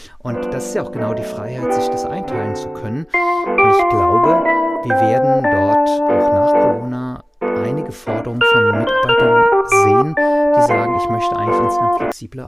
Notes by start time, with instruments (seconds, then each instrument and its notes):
0.27 hollow-body jazz guitar G2
0.31 hollow-body jazz guitar F3 B3
0.37 hollow-body jazz guitar D4
0.93 hollow-body jazz guitar B2 F#3 A3
0.98 hollow-body jazz guitar D#4
1.58 hollow-body jazz guitar E3
1.63 hollow-body jazz guitar B3 D4
1.69 hollow-body jazz guitar G4
2.24 hollow-body jazz guitar D3
2.28 hollow-body jazz guitar C4 F#4
2.34 hollow-body jazz guitar A4
3.14 tonewheel organ F4
3.46 hollow-body jazz guitar G3 B3 F4 A4
3.58 tonewheel organ G4
3.79 tonewheel organ F4
4.23 hollow-body jazz guitar C3 E3 A#3 D4, tonewheel organ E4
4.45 tonewheel organ E4
4.90 tonewheel organ C4
5.44 tonewheel organ D4
6.08 hollow-body jazz guitar G3 B3 F4 A4
6.53 hollow-body jazz guitar G3 B3 F4 A4
7.41 hollow-body jazz guitar G3 B3 F4 A4
8.06 hollow-body jazz guitar C3 A#3 D4 E4
8.41 tonewheel organ A#4
8.73 hollow-body jazz guitar C3 A#3 D4 E4
8.87 tonewheel organ C5
9.09 tonewheel organ A#4
9.17 hollow-body jazz guitar C3 A#3 D4 E4
9.52 tonewheel organ G4
9.72 tonewheel organ G4
10.17 tonewheel organ D4
10.68 hollow-body jazz guitar G3 B3 F4 A4, tonewheel organ F4
11.46 hollow-body jazz guitar G3 B3 F4 A4
11.99 hollow-body jazz guitar B2 A3 D4 F4